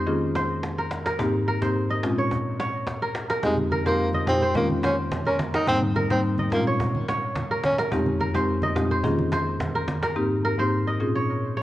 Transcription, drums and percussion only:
0.07 cajon slap
0.21 cajon slap
0.35 cajon slap
0.49 cajon slap
0.63 cajon slap
0.77 cajon slap
0.91 cajon slap
1.06 cajon slap
1.19 cajon bass
1.33 cajon slap
1.47 cajon slap
1.62 cajon bass, cajon slap
1.75 cajon slap
1.90 cajon slap
2.03 cajon slap
2.18 cajon slap
2.31 cajon bass
2.45 cajon slap
2.60 cajon slap
2.73 cajon slap
2.87 cajon bass, cajon slap
3.01 cajon slap
3.15 cajon slap
3.30 cajon slap
3.43 cajon bass, low conga
3.58 cajon slap, high conga
3.71 cajon slap, high conga
3.86 cajon bass, cajon slap
4.00 cajon slap
4.13 cajon slap, high conga
4.27 cajon slap, low conga
4.42 cajon slap
4.55 cajon bass, low conga
4.70 cajon slap, high conga
4.83 cajon bass, cajon slap
4.97 cajon slap
5.11 cajon slap, high conga, low conga
5.25 cajon slap
5.39 cajon slap, high conga
5.54 cajon slap
5.67 cajon bass, low conga
5.82 cajon slap, high conga
5.95 cajon slap, high conga
6.10 cajon bass, cajon slap
6.24 cajon slap
6.38 cajon slap, high conga
6.51 cajon slap, low conga
6.66 cajon slap
6.79 cajon bass, low conga
6.94 cajon slap, high conga
7.08 cajon slap
7.22 cajon slap
7.35 cajon bass, cajon slap, high conga, low conga
7.50 cajon slap
7.64 cajon slap, high conga
7.78 cajon slap
7.92 cajon bass, low conga
8.06 cajon slap, high conga
8.20 cajon slap, high conga
8.35 cajon bass, cajon slap
8.48 cajon slap
8.62 cajon slap, high conga
8.76 cajon slap, low conga
8.91 cajon slap
9.04 cajon bass, low conga
9.18 cajon slap, high conga
9.32 cajon bass, cajon slap
9.46 cajon slap
9.60 cajon slap, high conga, low conga
9.74 cajon slap
9.88 cajon slap, high conga
10.03 cajon slap

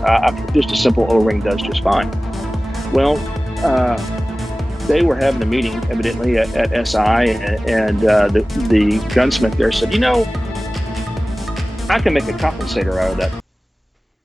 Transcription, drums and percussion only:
0.07 kick, closed hi-hat
0.18 closed hi-hat
0.28 closed hi-hat
0.38 closed hi-hat
0.48 kick, closed hi-hat
0.59 closed hi-hat
0.69 closed hi-hat
0.79 closed hi-hat
0.89 kick, closed hi-hat
1.00 closed hi-hat
1.10 closed hi-hat
1.20 closed hi-hat
1.31 kick, closed hi-hat
1.41 closed hi-hat
1.51 closed hi-hat
1.61 closed hi-hat
1.72 kick, closed hi-hat
1.82 closed hi-hat
1.92 closed hi-hat
2.03 closed hi-hat
2.13 kick, closed hi-hat
2.23 closed hi-hat
2.33 open hi-hat
2.44 closed hi-hat
2.54 kick, closed hi-hat
2.64 closed hi-hat
2.74 open hi-hat
2.85 closed hi-hat
2.95 kick, closed hi-hat
3.05 open hi-hat
3.16 open hi-hat
3.26 closed hi-hat
3.36 kick, closed hi-hat
3.46 closed hi-hat
3.57 open hi-hat
3.67 closed hi-hat
3.77 kick, closed hi-hat
3.87 closed hi-hat
3.98 open hi-hat
4.08 closed hi-hat
4.18 kick, closed hi-hat
4.29 closed hi-hat
4.39 open hi-hat
4.49 closed hi-hat
4.59 kick, closed hi-hat
4.70 open hi-hat
4.80 open hi-hat
4.90 closed hi-hat
5.00 kick, closed hi-hat
5.11 closed hi-hat
5.21 open hi-hat
5.31 closed hi-hat
5.42 kick, closed hi-hat
5.52 closed hi-hat
5.62 open hi-hat
5.72 closed hi-hat
5.83 kick, closed hi-hat
5.93 closed hi-hat
6.03 open hi-hat
6.13 closed hi-hat
6.24 kick, closed hi-hat
6.34 open hi-hat
6.44 open hi-hat
6.65 kick, closed hi-hat
6.75 closed hi-hat
6.85 open hi-hat
6.96 closed hi-hat
7.06 kick, closed hi-hat
7.16 closed hi-hat
7.26 open hi-hat
7.37 closed hi-hat
7.47 kick, closed hi-hat
7.57 closed hi-hat
7.68 open hi-hat
7.78 closed hi-hat
7.88 kick, closed hi-hat
7.98 open hi-hat
8.09 open hi-hat
8.19 closed hi-hat
8.29 kick, closed hi-hat
8.39 closed hi-hat
8.50 closed hi-hat, open hi-hat
8.55 closed hi-hat
8.60 closed hi-hat
8.65 closed hi-hat
8.70 kick, closed hi-hat
8.81 closed hi-hat, high woodblock
8.91 open hi-hat
9.01 closed hi-hat
9.11 kick, clap, closed hi-hat
9.22 closed hi-hat, high woodblock
9.32 open hi-hat
9.52 kick, closed hi-hat
9.63 open hi-hat, high woodblock
9.73 open hi-hat
9.83 closed hi-hat
9.94 kick, clap, closed hi-hat, high woodblock
10.04 closed hi-hat
10.14 open hi-hat
10.24 closed hi-hat
10.35 kick, closed hi-hat, high woodblock
10.45 closed hi-hat
10.55 open hi-hat
10.76 kick, clap, closed hi-hat, high woodblock
10.86 closed hi-hat
10.96 clap, open hi-hat
11.07 closed hi-hat, high woodblock
11.17 kick, closed hi-hat
11.27 open hi-hat
11.37 open hi-hat
11.48 high woodblock
11.58 kick, clap, closed hi-hat
11.68 closed hi-hat
11.79 open hi-hat
11.89 high woodblock
11.99 kick, closed hi-hat
12.09 closed hi-hat
12.20 open hi-hat, high woodblock
12.30 closed hi-hat
12.40 kick, clap, closed hi-hat
12.50 closed hi-hat
12.61 open hi-hat, high woodblock
12.71 closed hi-hat
12.81 kick, closed hi-hat
12.92 open hi-hat
13.02 open hi-hat, high woodblock
13.12 closed hi-hat
13.22 kick, clap, closed hi-hat
13.33 closed hi-hat, high woodblock

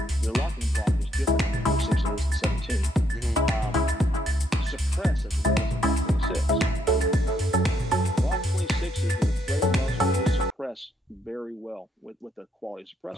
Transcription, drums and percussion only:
0.09 open hi-hat
0.23 shaker
0.35 finger snap, kick, claves, shaker
0.49 shaker
0.61 open hi-hat
0.75 claves, shaker
0.87 kick, shaker
1.01 shaker
1.13 open hi-hat, claves
1.27 shaker
1.39 finger snap, kick, shaker
1.53 mid tom, claves, shaker
1.65 open hi-hat
1.79 shaker
1.92 kick, claves, shaker
2.06 shaker
2.18 open hi-hat
2.32 claves, shaker
2.44 finger snap, kick, mid tom, shaker
2.58 shaker
2.70 open hi-hat, claves
2.84 shaker
2.96 kick, shaker
3.10 claves, shaker
3.22 open hi-hat
3.36 shaker
3.48 finger snap, kick, claves, shaker
3.62 mid tom, shaker
3.74 open hi-hat
3.88 claves, shaker
4.00 kick, shaker
4.14 shaker
4.26 open hi-hat, claves
4.40 shaker
4.52 finger snap, kick, shaker
4.66 claves, shaker
4.78 open hi-hat
4.92 shaker
5.05 kick, claves, shaker
5.19 shaker
5.31 open hi-hat
5.45 claves, shaker
5.57 finger snap, kick, shaker
5.71 mid tom, shaker
5.83 open hi-hat, claves
5.97 shaker
6.09 kick, shaker
6.23 claves, shaker
6.35 open hi-hat
6.49 shaker
6.61 finger snap, kick, mid tom, claves, shaker
6.75 shaker
6.87 open hi-hat
7.01 claves, shaker
7.13 kick, ride, claves, shaker
7.27 shaker
7.39 open hi-hat
7.53 claves, shaker
7.65 finger snap, kick, ride, shaker
7.79 mid tom, shaker
7.91 open hi-hat, claves
8.05 shaker
8.17 kick, ride, shaker
8.32 claves, shaker
8.44 open hi-hat
8.58 shaker
8.70 finger snap, kick, ride, claves, shaker
8.84 shaker
8.96 open hi-hat
9.10 claves, shaker
9.22 kick, ride, shaker
9.36 shaker
9.48 open hi-hat, claves
9.62 shaker
9.74 finger snap, kick, ride, shaker
9.88 mid tom, claves, shaker
10.00 open hi-hat
10.14 shaker
10.26 kick, ride, claves, shaker
10.40 shaker

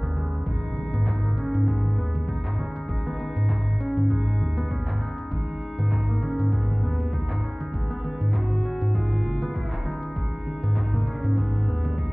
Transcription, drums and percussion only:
0.03 cajon slap, low conga, cabasa
0.16 low conga
0.33 cajon slap, cabasa
0.46 kick, closed hi-hat, cabasa
0.64 cabasa
0.77 closed hi-hat, low conga
0.94 closed hi-hat, cabasa
1.07 kick, clap, closed hi-hat, cabasa
1.24 low conga, cabasa
1.38 closed hi-hat
1.54 closed hi-hat, cabasa
1.68 kick, closed hi-hat, low conga, cabasa
1.86 cabasa
2.15 closed hi-hat, low conga, cabasa
2.28 kick, closed hi-hat, cabasa
2.45 clap
2.59 low conga
2.76 closed hi-hat, cabasa
2.89 kick, closed hi-hat, cabasa
3.06 low conga, cabasa
3.20 closed hi-hat
3.37 closed hi-hat, cabasa
3.50 kick, clap, closed hi-hat, low conga, cabasa
3.68 cabasa
3.81 closed hi-hat
3.97 closed hi-hat, low conga, cabasa
4.10 kick, closed hi-hat, cabasa
4.28 cabasa
4.41 low conga
4.58 closed hi-hat, cabasa
4.71 kick, closed hi-hat, cabasa
4.88 clap, low conga, cabasa
5.18 closed hi-hat, cabasa
5.31 kick, closed hi-hat, low conga, cabasa
5.49 cabasa
5.62 closed hi-hat
5.79 closed hi-hat, low conga, cabasa
5.92 kick, clap, closed hi-hat, cabasa
6.10 cabasa
6.23 closed hi-hat, low conga
6.39 closed hi-hat, cabasa
6.53 kick, closed hi-hat, cabasa
6.69 low conga, cabasa
7.00 closed hi-hat, cabasa
7.13 kick, closed hi-hat, low conga, cabasa
7.30 clap, cabasa
7.61 closed hi-hat, low conga, cabasa
7.74 kick, closed hi-hat, cabasa
7.92 cabasa
8.04 closed hi-hat, low conga
8.21 closed hi-hat, cabasa
8.34 kick, clap, closed hi-hat, cabasa
8.51 low conga, cabasa
8.65 closed hi-hat
8.82 closed hi-hat, cabasa
8.95 kick, closed hi-hat, low conga, cabasa
9.13 cabasa
9.42 closed hi-hat, low conga, cabasa
9.55 kick, closed hi-hat, cabasa
9.72 clap
9.86 closed hi-hat, low conga
10.03 closed hi-hat, cabasa
10.16 kick, cajon slap, closed hi-hat, cabasa
10.34 cabasa
10.47 closed hi-hat, low conga
10.63 closed hi-hat, cabasa
10.77 kick, clap, closed hi-hat, cabasa
10.94 cajon bass, low conga, cabasa
11.07 closed hi-hat
11.24 closed hi-hat, cabasa
11.37 kick, closed hi-hat, low conga, cabasa
11.55 cabasa
11.85 cajon slap, closed hi-hat, low conga, cabasa
11.98 kick, closed hi-hat, cabasa

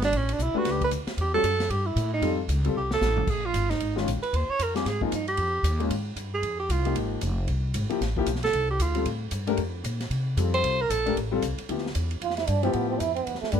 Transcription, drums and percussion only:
0.02 snare, ride
0.13 ride
0.29 ride
0.39 hi-hat pedal
0.65 snare, ride
0.81 kick, ride
0.91 hi-hat pedal, ride
1.07 snare, ride
1.18 ride
1.44 hi-hat pedal, ride
1.60 snare, ride
1.70 ride
1.97 hi-hat pedal, ride
2.22 ride
2.49 hi-hat pedal, ride
2.64 ride
2.91 snare
3.01 snare, hi-hat pedal
3.17 floor tom
3.27 kick, crash
3.54 hi-hat pedal, ride
3.71 snare, ride
3.80 ride
3.97 snare
4.08 hi-hat pedal, ride
4.23 ride
4.34 ride
4.59 hi-hat pedal, ride
4.75 snare, ride
4.86 snare, ride
5.01 kick
5.12 hi-hat pedal, ride
5.28 ride
5.37 ride
5.64 hi-hat pedal, ride
5.80 ride
5.90 ride
6.16 hi-hat pedal, ride
6.43 ride
6.70 hi-hat pedal, ride
6.85 ride
6.96 ride
7.21 hi-hat pedal, ride
7.48 ride
7.74 hi-hat pedal, ride
7.90 ride
8.01 snare, ride
8.17 kick
8.26 hi-hat pedal, ride
8.35 snare
8.43 snare, ride
8.53 ride
8.80 hi-hat pedal, ride
8.95 ride
9.06 ride
9.31 hi-hat pedal, ride
9.47 ride
9.57 ride
9.84 hi-hat pedal, ride
10.00 snare, ride
10.11 ride
10.37 hi-hat pedal, ride
10.54 ride
10.64 ride
10.90 hi-hat pedal, ride
11.06 ride
11.17 ride
11.42 hi-hat pedal, ride
11.58 ride
11.69 ride
11.78 snare
11.86 snare
11.95 hi-hat pedal, ride
12.11 ride
12.22 ride
12.30 snare
12.37 snare, ride
12.47 hi-hat pedal, ride
12.63 ride
12.73 ride
13.00 hi-hat pedal, ride
13.16 ride
13.27 ride
13.35 snare
13.44 snare
13.52 hi-hat pedal, ride

